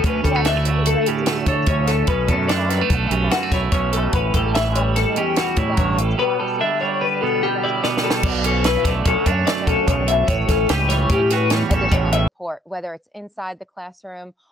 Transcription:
<<
  \new Staff \with { instrumentName = "Clean electric guitar" } { \time 5/4 \key b \minor \tempo 4 = 146 b'8 a'8 e''8 cis''8 a'8 g'8 fis'8 cis''8 cis''8 a'8 | b'8 a'8 d''8 b'8 a'8 g'8 fis'8 cis''8 cis''8 a'8 | b'8 a'8 e''8 cis''8 a'8 g'8 fis'8 cis''8 cis''8 a'8 | b'8 a'8 e''8 cis''8 b'8 a'8 g'8 d''8 d''8 a'8 |
d''8 a'8 b'8 d''8 a'8 cis''8 d''8 a'8 cis''8 e''8 | cis''8 a'8 b'8 cis''8 g'8 b'8 cis''8 a'8 cis''8 e''8 | }
  \new Staff \with { instrumentName = "Clean electric guitar" } { \clef bass \time 5/4 \key b \minor << { cis'8 g16 a16 d'16 e'16 a4 cis'8 a8 a'8 cis'8 a8 | cis'8 a8 d'8 g16 a8. cis'8 g16 a16 e'8 cis'8 a8 | cis'8 g8 e'8 g4 cis'8 g8 e'4. | b8 g8 d'8 g4 b8 g8 e'8 b8 g8 |
r8 cis'8 e'8 a8 cis'8 d'8 a8 cis'4. | r8 cis'8 g'8 g8 cis'8 fis'8 g8 cis'4. | } \\ { <d, d>4 d4. a,4. d,4 | b,4 d4. fis,4. b,4 | a,4 e4. e,4. g,8 a,8 | b,4 d4. b,4. b,4 |
b,4. d4. fis,4 cis8 b,8 | a,4. e4. e,4 b,8 a,8 | } >> }
  \new Staff \with { instrumentName = "Fingered electric bass" } { \clef bass \time 5/4 \key b \minor d,8 d,2 r4 d8 d,4 | b,,8 fis,4. b,,8 b,,8 r8 b,,8 b,,4 | a,,8 a,,2 r4 a,8 a,,4 | r1 r4 |
b,,4. b,,8 b,,16 r16 fis,8 r8 b,,16 r16 b,,4 | a,,8 a,,8 cis,4 a,4. a,,8 a,,4 | }
  \new DrumStaff \with { instrumentName = "Drums" } \drummode { \time 5/4 <hh bd>8 <hh bd>8 <hh sn>8 hh8 hh8 hh8 <hh sn>8 <hh bd>8 <hh bd>8 <hh sn>8 | <hh bd>8 <hh bd>8 <hh sn>8 <hh sn>8 <hh bd>8 hh8 <hh sn>8 <hh bd sn>8 <hh bd>8 hh8 | <hh bd>8 <hh bd>8 <hh sn>8 hh8 <hh sn>8 hh8 <hh sn>8 <hh bd>8 <hh bd>8 hh8 | r4 r4 r4 r4 \tuplet 3/2 { sn8 sn8 sn8 } |
<cymc bd>8 hh8 <hh sn>8 <hh bd sn>8 <hh bd>8 <hh bd>8 <hh sn>8 <hh bd>8 <hh bd>8 hh8 | <hh bd>8 <hh bd sn>8 <hh sn>8 <hh sn>8 <hh bd>8 <hh sn>8 <hh sn>8 <hh bd>8 <hh bd>8 hh8 | }
>>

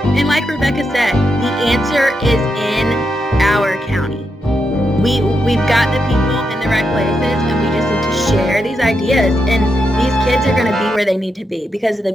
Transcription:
<<
  \new Staff \with { instrumentName = "Violin" } { \time 4/4 \key c \minor \tempo 4 = 110 b''4 g''2. | ees''4 f''8 g''8 ees''4. r8 | g''1 | aes''2 c'''4 aes''4 |
a''1 | }
  \new Staff \with { instrumentName = "Vibraphone" } { \time 4/4 \key c \minor r1 | r1 | ees''16 d''16 c''8 g'8. r2 r16 | r2 ees''8. c''8. aes'8 |
a'8. r2. r16 | }
  \new Staff \with { instrumentName = "Bandoneon" } { \time 4/4 \key c \minor << { r4 b'16 c''16 b'4 d''4 d''8 | c''2. r4 | r2 b'8 c''8 b'4 | c''4 c''2~ c''8 r8 |
r4 d''16 ees''16 d''16. f''32 ees''8 ees''4 f''8 | } \\ { r4. <d' f'>4 <f' b'>4. | <ees' g'>2. r4 | r2 <ees' g'>4 <ees' g'>4 | <ees' f'>4 <ees' f'>2~ <ees' f'>8 r8 |
r2 <a' c''>8 <a' c''>4 <b' d''>8 | } >> }
  \new Staff \with { instrumentName = "String section" } { \time 4/4 \key c \minor <b f' g'>8 r8 <b f' g'>8 r8 <b f' g'>8 r8 <b f' g'>8 r8 | <c' ees' g'>8 r8 <c' ees' g'>8 r8 <c' ees' g'>8 r8 <c' ees' g'>8 r8 | <c' ees' g'>8 <c' ees' g'>2~ <c' ees' g'>8 <c' ees' g'>8 r8 | <c' f' aes'>8 <c' f' aes'>2~ <c' f' aes'>8 <c' f' aes'>8 r8 |
<c' f' a'>8 <c' f' a'>2~ <c' f' a'>8 <c' f' a'>8 r8 | }
  \new Staff \with { instrumentName = "Grand piano" } { \clef bass \time 4/4 \key c \minor <g,, g, d g b f'>8 r8 <d, d g b f'>8 r8 <g,, g, d g b f'>8 r8 <d, d g b f'>8 r8 | <c, c ees g c' g'>8 r8 <g,, g, ees g c' g'>8 r8 <c, c ees g c' g'>8 r8 <g,, g, ees g c' g'>8 r8 | <c, c ees g c' g'>8 <g,, g, ees g c' g'>2~ <g,, g, ees g c' g'>8 <c, c ees g c' g'>8 r8 | <aes,, aes, ees aes c' f'>8 <ees,, ees, ees aes c' f'>2~ <ees,, ees, ees aes c' f'>8 <aes,, aes, ees aes c' f'>8 r8 |
<f, f a c' a'>8 <c, c f a c' a'>2~ <c, c f a c' a'>8 <f, f a c' a'>8 r8 | }
  \new Staff \with { instrumentName = "Double bass" } { \clef bass \time 4/4 \key c \minor g,,8 r8 d,8 r8 g,,8 r8 d,8 r8 | c,8 r8 g,,8 r8 c,8 r8 g,,8 r8 | c,8 g,,2~ g,,8 c,8 r8 | aes,,8 ees,2~ ees,8 aes,,8 r8 |
f,8 c,2~ c,8 f,8 r8 | }
>>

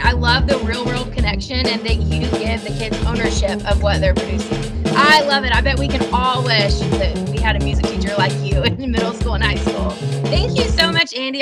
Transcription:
<<
  \new Staff \with { instrumentName = "Reed electric piano" } { \clef bass \time 4/4 \key des \lydian \tempo 4 = 131 r16 ees16 ees16 r8 aes16 r16 des16 r8 ees16 g16 r8 aes16 r16 | r16 ees16 ees16 r8 aes16 r16 des16 r8 ees16 g16 r8 aes16 r16 | r16 ees16 ees16 r8 aes16 r16 des16 r8 ees16 g16 r8 aes16 r16 | r16 des16 des16 r8 ges16 r16 ces16 r8 des16 f16 r8 ges16 r16 |
r16 des16 des16 r8 ges16 r16 ces16 r8 des16 f16 r8 ges16 r16 | r16 des16 des16 r8 ges16 r16 ces16 r8 des16 f16 r8 ges16 r16 | }
  \new Staff \with { instrumentName = "Sub bass" } { \clef bass \time 4/4 \key des \lydian ees,8. ees,16 r16 ees,16 r16 ees,,8. ees,,16 bes,,16 r16 ees,16 r8 | ees,8. ees,16 r16 ees,16 r16 ees,,4~ ees,,16 des,16 r8 ees,,16 | ees,8. ees,16 r16 ees,16 r16 ees,,8 ees,16 r4 r16 des,16 | des,8. des,16 r16 des,16 r16 des4~ des16 ces,16 r8 des16 |
des,8. des,16 r16 des,16 r16 des8. des16 aes,16 r16 des,16 r8 | des,8. des,16 r16 des,16 r16 des4~ des16 ces,16 r8 des16 | }
  \new DrumStaff \with { instrumentName = "Drums" } \drummode { \time 4/4 <hh bd>8 hh16 bd16 <hh sn>8 <hh sn>16 sn16 hh8 <hh bd>8 r8 <hh sn>8 | <hh bd>8 hh16 sn16 <hh sn>16 hh16 hho8 hh16 sn16 <hh bd>16 sn16 <hh sn>16 bd16 hh16 hh16 | <hh bd>8 hh16 bd16 <hh sn>8 <hh sn>16 sn16 hh8 <hh sn>32 <hh sn>32 <hh sn>32 <hh sn>32 <hh sn>16 sn16 hh8 | <hh bd>8 hh16 sn16 <hh sn>16 hh16 hho8 hh16 sn16 <hh bd>16 sn16 <hh sn>16 bd16 hh16 hh16 |
<hh bd>8 hh16 bd16 <hh sn>8 <hh sn>16 sn16 hh8 <hh bd>8 r8 <hh sn>8 | <hh bd>8 hh16 sn16 <hh sn>16 hh16 hho8 hh16 sn16 <hh bd>8 <hh sn>16 bd16 hh16 hh16 | }
>>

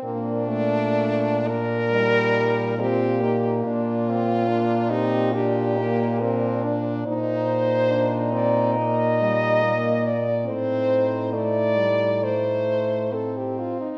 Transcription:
<<
  \new Staff \with { instrumentName = "French horn" } { \time 4/4 \key bes \major \tempo 4 = 69 d'4. bes'4. g'4 | f'4. ees'8 g'4 bes'8. r16 | c''4. d''8 ees''4. d''8 | c''4 d''4 c''4 a'16 g'16 f'16 ees'16 | }
  \new Staff \with { instrumentName = "French horn" } { \time 4/4 \key bes \major c'8 r8 d'4 ees'4 f'8 ees'8 | d'8 c'8 d'8 g'8 f'8 ees'8 d'4 | ees'1 | ees'2.~ ees'8 r8 | }
  \new Staff \with { instrumentName = "French horn" } { \time 4/4 \key bes \major bes8 a4 r8 g4 c'8 bes8~ | bes4 bes8 c'8 d'8 bes8 c'8 d'8 | ees'4 d'8 c'8 bes8 g8 bes8 r8 | c'4 a8 g8 a4 c'4 | }
  \new Staff \with { instrumentName = "French horn" } { \clef bass \time 4/4 \key bes \major bes,1 | bes,1 | bes,1 | a,2.~ a,8 r8 | }
>>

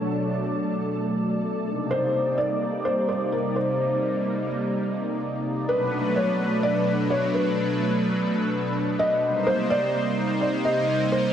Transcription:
<<
  \new Staff \with { instrumentName = "Felt piano" } { \time 4/4 \key b \phrygian \tempo 4 = 127 r1 | c''4 d''4 c''8 c''8 bes'8 c''8~ | c''4. r2 r8 | b'4 cis''4 d''4 cis''8 b'8~ |
b'8 r2 r8 dis''4 | c''8 d''4. d''8 ees''4 c''8 | }
  \new Staff \with { instrumentName = "Synth texture" } { \time 4/4 \key b \phrygian a'1~ | a'1~ | a'2. r4 | r1 |
r1 | r1 | }
  \new Staff \with { instrumentName = "Analog synth pad" } { \time 4/4 \key b \phrygian << { d''1~ | d''1~ | d''1 | b'1~ |
b'2.~ b'8 c''8~ | c''1 | } \\ { <b, fis a d'>2.~ <b, fis a d'>8 <c g bes ees'>8~ | <c g bes ees'>1~ | <c g bes ees'>1 | <b, fis a d'>1~ |
<b, fis a d'>2.~ <b, fis a d'>8 <c g bes ees'>8~ | <c g bes ees'>1 | } >> }
>>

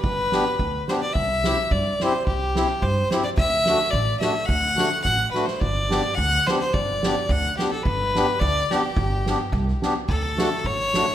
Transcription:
<<
  \new Staff \with { instrumentName = "Fiddle" } { \time 2/4 \key g \major \tempo 4 = 108 b'4. c''16 d''16 | e''4 d''8 c''8 | g'4 c''8 c''16 d''16 | e''4 d''8 e''8 |
fis''4 fis''8 b'16 c''16 | d''4 fis''8 c''16 c''16 | d''4 fis''8 g'16 a'16 | b'4 d''8 g'8~ |
g'4. r8 | \key d \major a'4 cis''4 | }
  \new Staff \with { instrumentName = "Accordion" } { \time 2/4 \key g \major r8 <b d' g'>8 r8 <b d' g'>8 | r8 <c' e' g'>8 r8 <c' e' g'>8 | r8 <c' e' g'>8 r8 <c' e' g'>8 | r8 <a d' fis'>8 r8 <a d' fis'>8 |
r8 <a d' fis'>8 r8 <a d' fis'>8 | r8 <b d' g'>8 r8 <b d' g'>8 | r8 <b d' g'>8 r8 <b d' g'>8 | r8 <b d' g'>8 r8 <b d' g'>8 |
r8 <b d' g'>8 r8 <b d' g'>8 | \key d \major r8 <a d' fis'>8 r8 <a d' fis'>8 | }
  \new Staff \with { instrumentName = "Upright bass" } { \clef bass \time 2/4 \key g \major g,,4 d,8 r8 | c,4 g,8 r8 | c,4 g,8 r8 | d,4 a,,8 r8 |
d,4 a,,8 r8 | g,,4 d,8 r8 | g,,4 d,8 r8 | g,,4 d,8 r8 |
g,,4 c,8 r8 | \key d \major d,4 gis,,4 | }
  \new DrumStaff \with { instrumentName = "Drums" } \drummode { \time 2/4 bd8 sn8 bd8 sn8 | bd8 sn8 bd8 sn8 | bd8 sn8 bd8 sn8 | bd8 sn8 bd8 sn8 |
bd8 sn8 <bd sn>8 sn16 sn16 | bd8 sn8 bd8 sn8 | bd8 sn8 bd8 sn8 | bd8 sn8 bd8 sn8 |
bd8 sn8 <bd sn>16 sn16 sn8 | bd8 <hhp sn>8 bd8 <hhp sn>8 | }
>>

